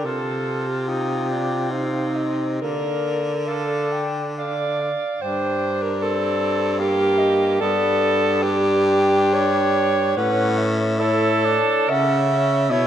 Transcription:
0.05 2.61 C3 medium
0.05 0.90 F4 medium
0.05 0.69 A4 medium
0.05 0.87 A5 medium
0.68 0.89 G4 medium
0.87 1.29 D#4 medium
0.87 1.72 F4 medium
0.87 1.72 G5 medium
1.30 1.73 D4 medium
1.70 2.62 C4 medium
1.70 2.61 D#4 loud
1.70 2.17 F5 medium
2.16 2.63 D#5 medium
2.62 4.91 D3 medium
2.62 3.32 A#3 medium
2.62 3.49 A#4 loud
2.62 3.49 D5 medium
3.47 4.93 D4 medium
3.47 4.08 A4 loud
3.47 3.93 F5 medium
3.92 4.24 G5 medium
4.38 5.23 D5 loud
4.38 4.80 F5 medium
4.80 5.23 F5 medium
5.21 7.57 G2 medium
5.21 6.04 D4 medium
5.21 5.84 C5 loud
5.21 5.76 G5 medium
5.82 6.04 A#4 loud
6.01 6.82 C4 medium
6.01 6.79 A4 loud
6.01 6.80 D5 medium
6.79 7.61 A#3 medium
6.79 7.62 G4 loud
6.79 7.20 F5 medium
7.19 7.59 D#5 medium
7.60 10.13 G2 medium
7.60 8.44 B3 medium
7.60 8.45 A4 loud
7.60 8.44 D5 medium
8.42 10.17 D4 medium
8.42 9.35 G4 loud
8.42 10.16 G5 medium
9.34 10.19 C#5 loud
10.17 11.57 A2 medium
10.17 11.01 C#4 medium
10.17 10.72 B4 loud
10.17 10.59 F#5 medium
10.57 11.02 E5 medium
10.99 11.46 E4 medium
10.99 11.91 A4 loud
10.99 11.91 C#5 medium
11.45 11.90 D4 loud
11.89 12.71 C#3 medium
11.89 12.18 C#4 medium
11.89 12.73 E5 loud
11.89 12.44 F#5 medium
12.31 12.72 C#4 medium
12.69 12.87 B2 medium
12.69 12.87 E4 medium
12.69 12.87 C#5 loud
12.69 12.87 E5 medium

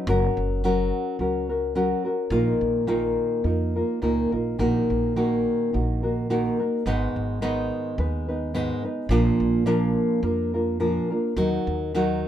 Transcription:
0.07 0.27 F#1 loud
0.07 0.62 F#3 loud
0.07 0.63 C#4 loud
0.07 0.63 F#4 loud
0.07 0.65 A#4 loud
0.37 0.90 F#1 medium
0.64 1.18 F#3 loud
0.64 1.19 C#4 medium
0.64 1.20 F#4 loud
0.64 1.21 A#4 loud
1.19 1.92 C#2 medium
1.19 1.49 F#3 medium
1.19 1.50 C#4 medium
1.19 1.49 F#4 medium
1.19 1.48 A#4 medium
1.49 1.74 C#4 soft
1.49 1.75 F#4 medium
1.49 1.75 A#4 medium
1.75 2.05 F#3 medium
1.75 2.05 C#4 medium
1.75 2.05 F#4 medium
1.75 2.03 A#4 loud
2.05 2.31 C#4 medium
2.05 2.31 F#4 medium
2.05 2.31 A#4 medium
2.30 2.50 A#1 loud
2.30 2.86 A#2 medium
2.30 2.87 D#3 medium
2.30 2.88 A#3 medium
2.30 2.88 D#4 medium
2.30 2.87 F4 loud
2.30 2.88 A#4 loud
2.61 3.15 A#1 medium
2.87 3.44 A#2 medium
2.87 3.48 D#3 loud
2.87 3.44 A#3 medium
2.87 3.44 D#4 medium
2.87 3.44 F4 medium
2.87 3.45 A#4 medium
3.44 3.81 F2 medium
3.44 3.75 A#3 medium
3.44 3.75 D#4 medium
3.44 3.75 F4 medium
3.44 3.74 A#4 medium
3.76 4.01 A#3 soft
3.76 4.01 D#4 soft
3.76 4.01 F4 medium
3.76 4.02 A#4 medium
4.02 4.29 C#2 medium
4.02 4.32 A#2 medium
4.02 4.32 D#3 medium
4.02 4.32 A#3 medium
4.02 4.32 D#4 medium
4.02 4.31 F4 medium
4.02 4.30 A#4 medium
4.32 4.56 A#1 medium
4.32 4.58 A#3 soft
4.32 4.58 D#4 soft
4.32 4.59 F4 medium
4.32 4.58 A#4 medium
4.58 4.79 A#1 loud
4.58 5.15 A#2 medium
4.58 5.16 D#3 loud
4.58 5.15 A#3 medium
4.58 5.16 D#4 medium
4.58 5.15 F#4 medium
4.58 5.16 A#4 loud
4.90 5.44 A#1 medium
5.16 5.73 A#2 medium
5.16 6.30 D#3 medium
5.16 5.72 A#3 medium
5.16 5.73 D#4 medium
5.16 5.73 F#4 loud
5.16 5.73 A#4 loud
5.73 6.47 A#1 medium
5.73 6.03 A#3 medium
5.73 6.03 D#4 medium
5.73 6.02 F#4 medium
5.73 6.02 A#4 medium
6.03 6.29 A#3 soft
6.03 6.29 D#4 medium
6.03 6.29 F#4 medium
6.03 6.29 A#4 medium
6.30 6.60 A#2 medium
6.30 6.60 D#3 loud
6.30 6.59 A#3 medium
6.30 6.59 D#4 medium
6.30 6.59 F#4 medium
6.30 6.58 A#4 medium
6.59 6.86 A#3 soft
6.59 6.85 D#4 soft
6.59 6.86 F#4 medium
6.59 6.85 A#4 medium
6.86 7.05 G#1 loud
6.86 7.40 G#2 loud
6.86 7.41 D#3 medium
6.86 7.41 G#3 loud
6.86 7.41 B3 loud
6.86 7.41 D#4 loud
6.86 7.41 B4 medium
7.16 7.69 G#1 medium
7.41 7.97 G#2 loud
7.41 7.98 D#3 medium
7.41 7.97 G#3 loud
7.41 7.98 B3 loud
7.41 7.98 D#4 loud
7.41 7.98 B4 medium
7.98 8.71 D#2 loud
7.98 8.28 G#3 medium
7.98 8.28 B3 medium
7.98 8.28 D#4 medium
7.98 8.27 B4 medium
8.28 8.53 G#3 soft
8.28 8.54 B3 medium
8.28 8.54 D#4 medium
8.28 8.54 B4 medium
8.54 8.84 G#2 loud
8.54 8.84 D#3 medium
8.54 8.84 G#3 loud
8.54 8.84 B3 medium
8.54 8.84 D#4 loud
8.54 8.83 B4 loud
8.84 9.10 G#3 soft
8.84 9.10 B3 medium
8.84 9.10 D#4 medium
8.84 9.10 B4 medium
9.09 9.29 A#1 loud
9.09 9.64 A#2 loud
9.09 9.64 F3 loud
9.09 9.66 A#3 loud
9.09 9.65 D4 loud
9.09 9.65 F4 loud
9.09 9.67 A#4 loud
9.40 9.94 A#1 medium
9.65 10.22 A#2 loud
9.65 10.22 F3 medium
9.65 10.22 A#3 loud
9.65 10.22 D4 loud
9.65 10.23 F4 loud
9.65 10.24 A#4 loud
10.23 10.97 F2 medium
10.23 10.53 A#3 medium
10.23 10.53 D4 medium
10.23 10.53 F4 medium
10.23 10.53 A#4 medium
10.54 10.79 A#3 medium
10.54 10.79 D4 soft
10.54 10.79 F4 medium
10.54 10.79 A#4 medium
10.80 11.10 A#2 medium
10.80 11.10 F3 medium
10.80 11.10 A#3 medium
10.80 11.10 D4 medium
10.80 11.10 F4 medium
10.80 11.09 A#4 loud
11.10 11.36 A#3 soft
11.10 11.37 D4 medium
11.10 11.37 F4 medium
11.10 11.36 A#4 medium
11.36 11.56 D#2 loud
11.36 11.93 D#3 medium
11.36 11.94 F#3 medium
11.36 11.94 D#4 medium
11.36 11.95 F#4 loud
11.36 11.95 A#4 medium
11.67 12.22 D#2 medium
11.94 12.28 D#3 medium
11.94 12.28 F#3 medium
11.94 12.28 D#4 loud
11.94 12.28 F#4 loud
11.94 12.28 A#4 medium

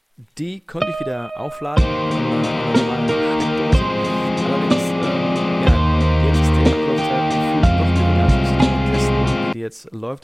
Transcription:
0.82 1.77 D#5 medium
1.77 2.42 D#3 medium
1.77 2.12 A#3 medium
1.77 2.11 D#4 medium
1.77 2.71 C5 medium
1.77 kick loud
1.77 closed hi-hat medium
1.81 2.10 G4 medium
2.11 2.43 A#3 medium
2.11 2.43 D#4 medium
2.11 2.44 G4 medium
2.11 closed hi-hat medium
2.43 3.08 D#3 medium
2.43 2.77 A#3 medium
2.43 2.76 D#4 medium
2.43 2.75 G4 medium
2.43 closed hi-hat medium
2.75 3.08 A#3 medium
2.75 3.10 D#4 medium
2.75 3.10 G4 medium
2.75 3.05 A#4 medium
2.75 snare loud
2.75 closed hi-hat medium
3.08 3.72 D#3 medium
3.08 3.43 A#3 medium
3.08 3.42 D#4 medium
3.08 3.41 G4 medium
3.08 3.69 A#4 medium
3.08 closed hi-hat medium
3.40 3.72 D#4 medium
3.40 3.72 G4 medium
3.40 closed hi-hat medium
3.44 3.73 A#3 soft
3.72 4.38 F3 medium
3.72 4.08 G#3 medium
3.72 4.08 C4 medium
3.72 4.67 C5 medium
3.72 kick loud
3.72 closed hi-hat medium
3.76 4.06 G#4 loud
4.04 4.41 G#4 medium
4.04 closed hi-hat medium
4.09 4.40 G#3 medium
4.09 4.41 C4 medium
4.37 5.03 F3 medium
4.37 4.74 G#3 medium
4.37 closed hi-hat medium
4.42 4.73 C4 medium
4.42 4.71 G#4 medium
4.70 5.04 C4 medium
4.70 5.05 G#4 medium
4.70 5.67 D5 medium
4.70 snare loud
4.70 closed hi-hat medium
4.75 5.04 G#3 soft
5.03 5.67 F3 medium
5.03 5.38 G#3 medium
5.03 5.37 C4 medium
5.03 5.35 G#4 medium
5.03 closed hi-hat medium
5.35 5.68 G#3 medium
5.35 5.67 C4 medium
5.35 5.66 G#4 medium
5.35 closed hi-hat medium
5.67 6.70 D#2 medium
5.67 6.32 D#3 medium
5.67 6.02 A#3 medium
5.67 6.01 D#4 medium
5.67 6.61 C5 medium
5.67 kick loud
5.67 closed hi-hat medium
5.72 5.99 G4 medium
6.00 6.33 A#3 medium
6.00 6.33 D#4 medium
6.00 6.34 G4 medium
6.00 closed hi-hat medium
6.33 6.98 D#3 medium
6.33 6.68 A#3 medium
6.33 6.66 D#4 medium
6.33 6.65 G4 medium
6.33 closed hi-hat medium
6.65 6.98 A#3 medium
6.65 6.99 D#4 medium
6.65 7.00 G4 medium
6.65 6.96 A#4 medium
6.65 snare loud
6.65 closed hi-hat medium
6.97 7.62 D#3 medium
6.97 7.32 A#3 medium
6.97 7.31 D#4 medium
6.97 7.29 G4 medium
6.97 7.63 G5 loud
6.97 closed hi-hat medium
7.30 7.62 A#3 medium
7.30 7.62 D#4 medium
7.30 7.61 G4 medium
7.30 closed hi-hat medium
7.63 8.29 F2 medium
7.63 8.27 G#3 medium
7.63 7.97 C4 medium
7.63 7.95 F4 medium
7.63 9.22 F5 medium
7.63 kick loud
7.63 closed hi-hat medium
7.95 8.28 C4 medium
7.95 8.29 F4 medium
7.95 closed hi-hat medium
8.28 9.30 C2 medium
8.28 8.92 G#3 medium
8.28 8.62 C4 medium
8.28 8.60 F4 medium
8.28 kick medium
8.28 closed hi-hat medium
8.60 8.93 C4 medium
8.60 8.94 F4 medium
8.60 9.21 G#4 loud
8.60 snare loud
8.60 closed hi-hat medium
8.93 9.53 G#3 medium
8.93 9.27 C4 medium
8.93 9.24 F4 medium
8.93 closed hi-hat medium
9.26 9.53 C4 medium
9.26 9.53 F4 medium
9.26 closed hi-hat medium

